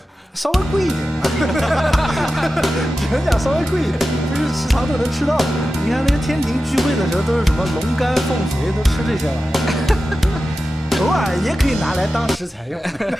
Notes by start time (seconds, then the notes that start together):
0.54 D#2, kick, ride
0.88 D#2, ride
1.23 D#2, snare, ride
1.59 D#2, ride
1.93 D#2, kick, ride
2.27 D#2, ride
2.61 D#2, snare, ride
2.97 C#2, ride
3.32 D#2, kick, ride
3.66 D#2, ride
4.01 D#2, snare, ride
4.34 D#2, ride
4.70 D#2, kick, ride
5.05 D#2, ride
5.39 D#2, snare, ride
5.74 D#2, ride
6.08 D#2, kick, ride
6.42 D#2, ride
6.78 D#2, snare, ride
7.12 D#2, ride
7.47 D#2, kick, ride
7.65 snare
7.81 D#2, ride
8.16 D#2, snare, ride
8.51 C#2, ride
8.85 D#2, kick, ride
9.20 D#2, ride
9.54 D#2, snare, ride
9.89 D#2, kick, ride
10.23 D#2, kick, ride
10.57 D#2, ride
10.92 D#2, snare, ride
11.26 D#2, ride
11.60 D#2, kick, crash
11.95 D#2, ride
12.29 D#2, snare, ride